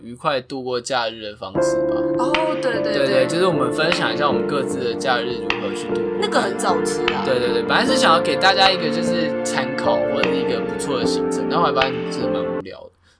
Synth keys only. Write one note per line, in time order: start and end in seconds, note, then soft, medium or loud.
1.54 2.26 D3 loud
1.54 2.27 D4 medium
1.54 2.27 E4 medium
1.54 2.28 F4 medium
1.54 2.28 C5 loud
2.72 3.21 D3 medium
2.72 3.21 D4 medium
2.72 3.22 E4 medium
2.72 3.22 F4 medium
2.72 3.23 D5 medium
3.51 4.24 D3 medium
3.51 4.24 D4 medium
3.51 4.25 E4 medium
3.51 4.25 F4 medium
3.51 4.25 A4 medium
4.30 5.57 G3 medium
4.30 5.58 D4 medium
4.30 5.58 F4 medium
4.30 5.59 A4 medium
4.30 5.59 A#4 loud
5.88 6.37 G3 medium
5.88 6.37 D4 medium
5.88 6.38 F4 medium
5.88 6.38 A4 medium
5.88 6.38 A#4 medium
6.67 7.16 G3 medium
6.67 7.16 D4 medium
6.67 7.16 F4 medium
6.67 7.17 A4 medium
6.67 7.17 A#4 medium
7.46 7.71 G3 medium
7.46 7.71 D4 medium
7.46 7.71 F4 medium
7.46 7.72 A4 medium
7.46 7.72 A#4 medium
7.85 8.58 A#2 loud
7.85 8.58 A#3 medium
7.85 7.93 C4 medium
7.85 8.59 A4 medium
7.85 8.60 C5 loud
7.94 8.62 D4 medium
9.04 9.52 A#2 medium
9.04 9.53 A#3 medium
9.04 9.53 D4 medium
9.04 9.54 A4 medium
9.04 9.54 C5 medium
9.82 10.23 A#2 medium
9.82 10.23 A#3 medium
9.82 10.24 D4 medium
9.82 10.24 A4 medium
9.82 10.25 D5 medium
10.22 10.86 F#3 medium
10.22 10.86 C#4 medium
10.22 10.87 D#4 medium
10.22 10.87 G#4 medium
10.22 10.88 A#4 loud
11.01 11.74 F3 loud
11.01 11.74 C4 medium
11.01 11.74 D4 loud
11.01 11.75 G4 medium
11.01 11.75 A4 loud
12.19 12.61 F3 medium
12.19 12.61 C4 medium
12.19 12.61 D4 medium
12.19 12.61 G4 medium
12.19 12.61 C5 medium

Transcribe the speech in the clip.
愉快度过假日的方式吧？哦，对对对，对对，就是我们分享一下我们各自的假日如何去度过。那个很早期啦。对对对，本来是想要给大家一个就是参考或者是一个不错的行程，然后后来发现真的蛮无聊的。